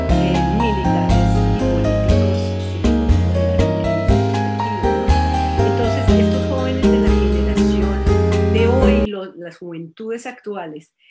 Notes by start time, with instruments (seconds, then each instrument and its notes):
Already playing: grand piano G3 A#3 C4 B4 C5 C#5 D#5 E5
0.08 upright bass C#2, nylon-string guitar C#3 F3 C4 D#4, grand piano F3 C4 D#4 F5, kick, ride
0.34 grand piano G#5, cross-stick, ride
0.59 grand piano A#5, ride
0.83 upright bass G#1, grand piano F3 C4 D#4 G5, nylon-string guitar F3 C4 D#4, kick, ride
1.09 upright bass G#1, nylon-string guitar G#2, grand piano F5, kick, cross-stick, ride
1.34 grand piano G#4, ride
1.59 upright bass G#1, nylon-string guitar F3 C4 D#4, grand piano C5, ride
1.84 grand piano D#5, kick, ride
2.08 upright bass F#2, nylon-string guitar F#3 A#3 D#4 G#4, grand piano C#5, kick, cross-stick, ride
2.34 ride
2.59 ride
2.83 upright bass C#2, grand piano G#3 A#3 D#4, nylon-string guitar A#3 D#4 G#4, kick, cross-stick, ride
3.09 upright bass F2, nylon-string guitar C#3, kick, ride
3.34 grand piano C#5, ride
3.58 upright bass G2, grand piano E3 A#3 C#4 D#5, nylon-string guitar C#4 E4 A#4, cross-stick, ride
3.84 grand piano E5, kick, ride
4.08 upright bass G#2, nylon-string guitar G#3 C4 G4 A#4, grand piano F5, kick, ride
4.34 grand piano G#5, cross-stick, ride
4.58 grand piano A#5, ride
4.82 upright bass D#2, grand piano G3 A#3 C4 G5, nylon-string guitar C4 G4 A#4, kick, ride
5.07 upright bass D#2, nylon-string guitar D#3, grand piano G#5, kick, cross-stick, ride
5.33 grand piano G5, ride
5.57 upright bass G2, nylon-string guitar C4 G4 A#4, grand piano F5, ride
5.83 grand piano E5, kick, ride
6.07 upright bass F2, nylon-string guitar F3 G#3 D#4 G4, grand piano G#3 D#4 D#5, kick, cross-stick, ride
6.33 ride
6.58 ride
6.82 upright bass C2, grand piano G3 G#3 D#4 A#4, nylon-string guitar G#3 D#4 G4, kick, cross-stick, ride
7.07 upright bass C2, nylon-string guitar C3, grand piano G#4, kick, ride
7.32 ride
7.56 upright bass C2, nylon-string guitar G#3 D#4 G4, cross-stick, ride
7.81 grand piano G4, kick, ride
8.06 upright bass F2, nylon-string guitar F3 G#3 D#4 G4, grand piano G#3 D#4 G#4, kick, ride
8.31 grand piano G4, cross-stick, ride
8.57 grand piano A#4, ride
8.81 upright bass C2, nylon-string guitar G#3 D#4 G4, grand piano C#5, kick, ride